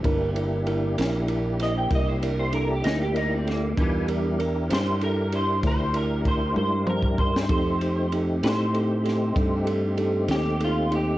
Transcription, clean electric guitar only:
\new Staff \with { instrumentName = "Clean electric guitar" } { \time 12/8 \key c \mixolydian \tempo 4. = 64 a'8 r2 ees''16 g''16 ees''16 c''16 bes'16 c''16 bes'16 g'16 ees'16 g'16 ees'16 c'16 bes8 | g4 r8 c''8 bes'8 c''8 c''8 bes'8 c''8 c''8 bes'8 c''8 | c''4 r8 c''2. g'8 f'8 g'8 | }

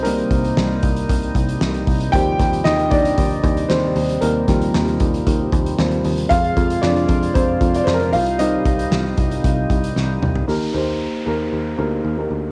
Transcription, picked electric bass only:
\new Staff \with { instrumentName = "Picked electric bass" } { \clef bass \time 4/4 \key ees \major \tempo 4 = 115 c,8 c,8 c,8 c,8 c,8 c,8 c,8 c,8 | ees,8 ees,8 ees,8 ees,8 ees,8 ees,8 ees,8 ees,8 | ees,8 ees,8 ees,8 ees,8 ees,8 ees,8 ees,8 ees,8 | f,8 f,8 f,8 f,8 f,8 f,8 f,8 c,8~ |
c,8 c,8 c,8 c,8 c,8 c,8 c,8 c,8 | ees,8 ees,8. r16 ees,8 ees,8 d,8 ees,8 d,8 | }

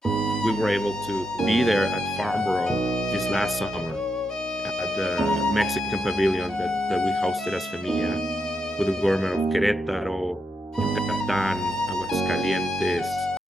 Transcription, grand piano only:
\new Staff \with { instrumentName = "Grand piano" } { \time 6/8 \key gis \minor \tempo 4. = 45 <gis,, b dis' gis'>4. <fis,, cis' fis' ais'>4. | <b,, dis' fis' b'>2. | <cis, cis' e' gis'>2. | <dis, b dis' gis'>4. <dis, ais dis' g'>4. |
<gis,, b dis' gis'>4. <fis,, cis' fis' ais'>4. | }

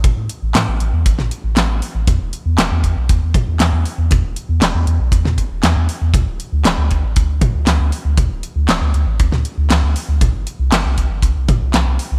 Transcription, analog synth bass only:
\new Staff \with { instrumentName = "Analog synth bass" } { \clef bass \time 4/4 \key e \phrygian \tempo 4 = 118 a,,16 a,16 r16 a,,16 a,16 a,,16 a,,16 e,16 a,,16 a,,16 r16 a,,16 a,,16 a,,16 r16 a,,16 | e,16 e,,16 r16 e,16 e,,16 e,16 e,16 b,,16 e,16 e,16 r16 e,16 e,16 e,16 r16 e,16 | e,16 e,,16 r16 e,16 e,,16 e,16 e,16 b,,16 e,16 e,16 r16 e,,16 e,16 e,16 r16 e,16 | d,16 d,,16 r16 d,16 d,,16 d,16 d,16 a,,16 d,16 d,16 r16 d,16 d,16 d,16 r16 d,16 |
d,16 d,,16 r16 d,16 d,,16 d,16 d,16 a,,16 d,16 d,16 r16 d,16 d,16 d,16 r16 d,16 | c,16 g,,16 r16 c,16 g,,16 c,16 c,16 g,,16 c,16 c,16 r16 c,16 c,16 c,16 r16 c,16 | }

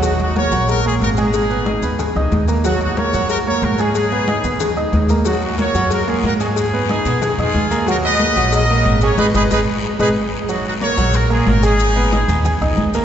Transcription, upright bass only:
\new Staff \with { instrumentName = "Upright bass" } { \clef bass \time 4/4 \key ees \minor \tempo 4 = 184 ees,4. bes,,4. aes,,4~ | aes,,4. ees,4 des,8 ees,4~ | ees,4. ges,4. aes,4~ | aes,4. ees,4. ees,4~ |
ees,4. ges,4. aes,4~ | aes,4. ces4 f,8 ees,4~ | ees,4. bes,,4. aes,,4 | aes,,8 aes,,8 aes,,8 r4 aes,,8 r4 |
r4. bes,,4. aes,,4~ | aes,,4. ees,4 des,8 ees,4 | }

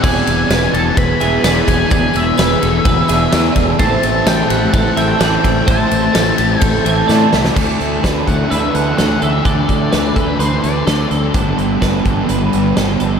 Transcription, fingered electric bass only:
\new Staff \with { instrumentName = "Fingered electric bass" } { \clef bass \time 4/4 \key d \mixolydian \tempo 4 = 127 e,,8 e,,8 e,,8 e,,8 e,,8 e,,8 e,,8 e,,8 | e,,8 e,,8 e,,8 e,,8 e,,8 e,,8 e,8 e,,8 | a,,8 a,,8 a,,8 a,,8 a,,8 a,,8 a,,8 a,,8 | a,,8 a,,8 a,,8 a,,8 a,,8 a,,8 a,8 c,8 |
d,8 d,8 d,8 d,8 d,8 d,8 d,8 d,8 | d,8 d,8 d,8 d,8 d,8 d,8 d,8 d,8 | g,,8 g,,8 g,,8 g,,8 g,,8 g,,8 g,,8 g,,8 | }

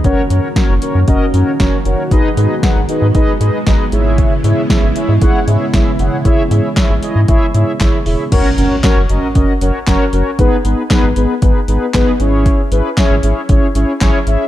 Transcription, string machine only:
\new Staff \with { instrumentName = "String machine" } { \time 4/4 \key fis \mixolydian \tempo 4 = 116 << { <dis fis'>1~ | <dis fis'>2.~ <dis fis'>8 <cis e'>8~ | <cis e'>1~ | <cis e'>1 |
r1 | r1 | r1 | } \\ { <ais cis'>1 | <gis b>1~ | <gis b>1~ | <gis b>1 |
r1 | r1 | r1 | } >> }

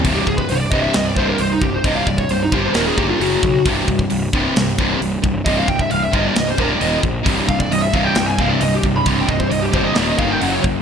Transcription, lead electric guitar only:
\new Staff \with { instrumentName = "Lead electric guitar" } { \time 4/4 \key c \minor \tempo 4 = 133 r16 g'16 aes'16 b'16 c''16 d''16 ees''16 e''16 ees''16 d''16 c''16 bes'16 c''16 ees'16 g'16 c''16 | ees''16 f''16 d''16 des''16 c''16 ees'16 g'16 c''16 bes'16 aes'16 g'16 f'16 fis'4 | r1 | ees''16 f''16 g''16 e''16 f''16 e''16 ees''16 d''16 ees''16 c''16 bes'16 d''16 ees''8 r8 |
r8 f''16 d''16 ees''16 e''16 f''16 g''16 g''16 aes''16 f''16 d''16 ees''16 g'16 r16 b''16 | c'''16 g''16 ees''16 c''16 ees''16 g'16 c''16 ees''16 d''16 ees''16 f''16 g''16 fis''16 cis''16 r8 | }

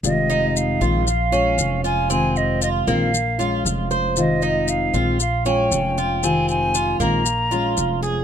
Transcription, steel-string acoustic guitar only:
\new Staff \with { instrumentName = "Steel-string acoustic guitar" } { \time 4/4 \key f \minor \tempo 4 = 116 <c ees aes c' f'>4. <ees aes c' f'>8 r8 <aes des' f'>8 <f aes des' f'>4 | <c ees aes c' f'>4. <ees aes c' f'>8 r8 <aes des' f'>8 <f aes des' f'>4 | <c ees aes c' f'>4. <ees aes c' f'>8 r8 <aes des' f'>8 <f aes des' f'>4 | <c ees aes c' f'>4. <ees aes c' f'>8 r8 <aes des' f'>8 <f aes des' f'>4 | }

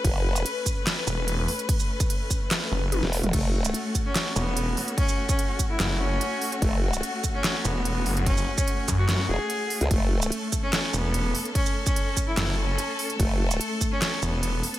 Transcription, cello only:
\new Staff \with { instrumentName = "Cello" } { \time 4/4 \key fis \minor \tempo 4 = 146 r1 | r1 | a8 r16 a8 r8 cis'8 r16 b4~ b16 r16 | cis'8 r16 cis'8 r8 e'8 r16 cis'4~ cis'16 r16 |
a8 r16 a8 r8 cis'8 r16 b4~ b16 r16 | cis'8 r16 cis'8 r8 fis'8 r16 gis'4~ gis'16 r16 | a8 r16 a8 r8 cis'8 r16 b4~ b16 r16 | cis'8 r16 cis'8 r8 e'8 r16 cis'4~ cis'16 r16 |
a8 r16 a8 r8 cis'8 r16 b4~ b16 r16 | }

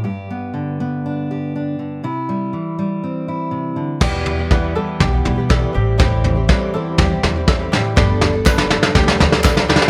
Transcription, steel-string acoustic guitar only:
\new Staff \with { instrumentName = "Steel-string acoustic guitar" } { \clef bass \time 4/4 \key e \minor \tempo 4 = 121 << { <g g'>8 b4 b8 d'8 g'8 d'4 | e'8 g4 g8 c'8 e'4.~ | e'8 g'8 b8 g8 b8 g4. | g'8 c'8 g8 c'8 g4 g'8 r8 |
r1 | } \\ { g,4 d2~ d8 d8 | c4 e2 c8 d8 | e,4 e4 b,4 e8 a,8~ | a,8 e4 e,4 e4 a,8 |
r1 | } >> }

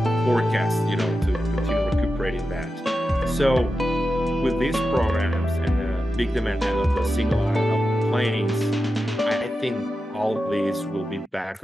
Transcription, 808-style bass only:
\new Staff \with { instrumentName = "808-style bass" } { \clef bass \time 4/4 \key e \dorian \tempo 4 = 128 a,2~ a,8 a,,4. | e,,4. r4 e,,4 e,,8~ | e,,2~ e,,8 e,4. | a,,2~ a,,8 cis,4 a,8~ |
a,2.~ a,8 r8 | r1 | }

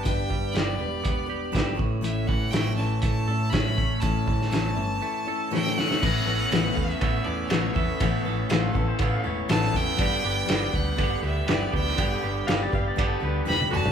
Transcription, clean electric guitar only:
\new Staff \with { instrumentName = "Clean electric guitar" } { \time 4/4 \key a \mixolydian \tempo 4 = 121 <g, b d' g'>8 g8 b8 g8 b8 g'8 d'8 a,8 | a,8 e8 a8 e8 a8 a'8 cis'8 a8 | a,8 e8 a8 e8 a8 a'8 cis'8 a8 | <a, e b cis' a'>8 <b cis' a'>8 <e b cis' a'>4 <a, e b cis' a'>8 <b cis' a'>8 <e b cis' a'>8 <b cis' a'>8 |
<a, e b cis' a'>8 <b cis' a'>8 <e b cis' a'>4 <a, e b cis' a'>8 <b cis' a'>8 <e b cis' a'>8 <b cis' a'>8 | <g, d g b d' g'>8 <g b d' g'>8 <g b d' g'>4 <g, d g b d' g'>8 <g b d' g'>8 <g b d' g'>8 <g b d' g'>8 | <g, d g b d' g'>8 <g b d' g'>8 <g b d' g'>4 <g, d g b d' g'>8 <g b d' g'>8 <g b d' g'>8 <fis a d' fis'>8 | }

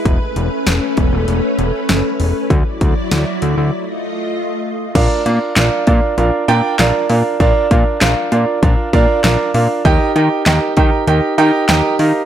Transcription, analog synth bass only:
\new Staff \with { instrumentName = "Analog synth bass" } { \clef bass \time 4/4 \key a \major \tempo 4 = 98 e,,16 r16 e,,16 r16 e,,16 r16 e,,16 e,,16 e,,16 r16 e,,16 r16 fis,,16 r16 e,,16 r16 | d,16 r16 d,16 r16 d,16 r16 d,16 d,16 r2 | \key bes \major bes,,16 r16 bes,16 r16 bes,,16 r16 bes,16 r16 bes,,16 r16 bes,16 r16 bes,,16 r16 bes,16 r16 | bes,,16 r16 bes,16 r16 bes,,16 r16 bes,16 r16 bes,,16 r16 bes,16 r16 bes,,16 r16 bes,16 r16 |
ees,16 r16 ees16 r16 ees,16 r16 ees16 r16 ees,16 r16 ees16 r16 ees,16 r16 ees16 r16 | }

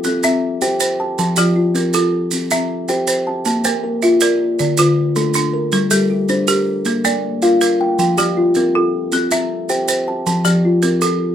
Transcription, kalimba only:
\new Staff \with { instrumentName = "Kalimba" } { \time 12/8 \key c \mixolydian \tempo 4. = 106 << { a'8 e''4 g''4 a''4 g'8 f'4 a'4~ | a'8 e''4 g''4 a''4 c''8 bes'4 d''4~ | d''8 f'4 a'4 bes'4 a'8 g'4 bes'4~ | bes'8 d''4 f''4 g''4 g'8 f'4 a'4~ |
a'8 e''4 g''4 a''4 g'8 f'4 a'4 | } \\ { c'4 r8 g'4 r8 f4 r8 c'4 r8 | c'4 r8 g'4 r8 bes4 r8 f'4 r8 | d4 r8 a4 r8 g4 r8 d'4 r8 | bes4 r8 f'4 r8 f4 r8 c'4 r8 |
c'4 r8 g'4 r8 f4 r8 c'4 r8 | } >> }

